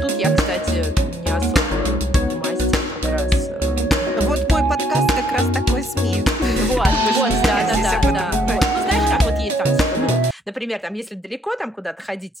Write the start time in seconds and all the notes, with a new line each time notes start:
Already playing: C#5
0.08 G#3 C#4 D#4 F4 C#5, closed hi-hat
0.24 D#3 A#3 C#5, closed hi-hat
0.38 D#5, kick, snare, clap
0.54 closed hi-hat
0.67 D#2 G#3 A#3 D#4 F4 C#5, closed hi-hat
0.83 closed hi-hat
0.96 C#4, kick, closed hi-hat
1.12 closed hi-hat
1.26 D#2 G#3 D#4 F4 C#5 G#5, muted clean electric guitar stroke, closed hi-hat
1.42 A#3 F#5, closed hi-hat
1.56 F5, kick, snare, clap
1.71 G#1 G#3 D#4 F4 C#5, closed hi-hat
1.85 B1 G#3 C#5, closed hi-hat
2.00 C2, closed hi-hat
2.14 C#2 B3 D#4 F#4 C#5, kick, closed hi-hat
2.30 muted clean electric guitar stroke, closed hi-hat
2.43 B3 C#4 D#4 F#4 C#5, closed hi-hat
2.59 B1 B3, closed hi-hat
2.73 kick, snare, clap
3.02 B1 B3 D#4 F#4 C#5 D#5, closed hi-hat
3.18 C#5, closed hi-hat
3.31 C#4, kick, closed hi-hat
3.61 C#2 B3 D#4 F#4 C#5, muted clean electric guitar stroke, closed hi-hat
3.77 A#3, closed hi-hat
3.91 kick, snare, clap
4.06 B3 D#4 F#4 D#5
4.20 C2 G#3, closed hi-hat
4.36 closed hi-hat
4.49 C#2 B3 D#4 F#4 C#5 G#5, kick, closed hi-hat
4.65 muted clean electric guitar stroke
4.78 B3 C#4 D#4 F#4 C#5, closed hi-hat
4.95 C#3 B3, closed hi-hat
5.09 kick, snare, clap
5.37 F#2 B3 D#4 F#4 A#4, closed hi-hat
5.53 closed hi-hat
5.67 A#3, kick, closed hi-hat
5.83 closed hi-hat
5.96 F#2 B3 D#4 F#4 C#5, muted clean electric guitar stroke, closed hi-hat
6.13 G#3, closed hi-hat
6.26 kick, snare, clap
6.41 B1 B3 D#4 F#4 C#5, closed hi-hat
6.55 E1 B3, open hi-hat
6.71 F1, closed hi-hat
6.79 B5
6.84 F#1 A3 F#4 G#4 E5 A5, kick, crash
7.01 muted clean electric guitar stroke
7.15 A#3, closed hi-hat
7.23 F5
7.30 E1 A3 F#4 G#4 E5 F#5, closed hi-hat
7.44 kick, snare, clap
7.59 E3 C#4 G#4, closed hi-hat
7.73 E1 A3 A5, closed hi-hat
7.89 closed hi-hat
8.02 E3 C#4 G#4 G#5, kick, closed hi-hat
8.18 closed hi-hat
8.31 F#1 A3 F#4 G#4 E5 F#5, muted clean electric guitar stroke, closed hi-hat
8.48 A#3, closed hi-hat
8.62 kick, snare, clap
8.76 A3 F#4 G#4 E5, closed hi-hat
8.90 C#2 E3 G#3 C#4 D#4 E4 G#4 B4 D#5 G#5, closed hi-hat
9.06 closed hi-hat
9.20 C#2 D#5, kick, closed hi-hat
9.36 muted clean electric guitar stroke
9.50 C#4 C#5, closed hi-hat
9.65 C#3 B3 C#4 E4 B4 D#5, closed hi-hat
9.79 D#5, kick, snare, clap
9.95 E3 D#4 G#4, closed hi-hat
10.08 B2 B3 E5, closed hi-hat
10.24 closed hi-hat